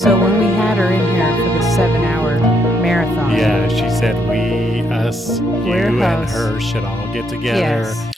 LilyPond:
<<
  \new Staff \with { instrumentName = "Grand piano" } { \time 3/4 \key ees \dorian \tempo 4 = 63 << { d''4. bes''8 aes''4 | ges''4. f''8 ees''4 | <bes, bes d' f' bes' d''>2. | } \\ { bes,16 bes'16 f'16 ges'16 f'16 bes'16 f'16 bes16 aes'16 bes'16 f'16 bes16 | bes,16 bes'16 ees'16 f'16 ees'16 bes'16 ees'16 bes16 ges'16 bes'16 ees'16 bes16 | r2. | } >> }
  \new Staff \with { instrumentName = "Violin section" } { \time 3/4 \key ees \dorian <f' aes'>2. | <ees' ges'>2~ <ees' ges'>8. r16 | <d' f'>2. | }
  \new Staff \with { instrumentName = "Double bass section" } { \clef bass \time 3/4 \key ees \dorian bes,,2.~ | bes,,2~ bes,,8. r16 | bes,,2. | }
>>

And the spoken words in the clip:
So when we had her in here for the seven hour marathon, Yeah, she said we, us, you, and her should all get together. yes.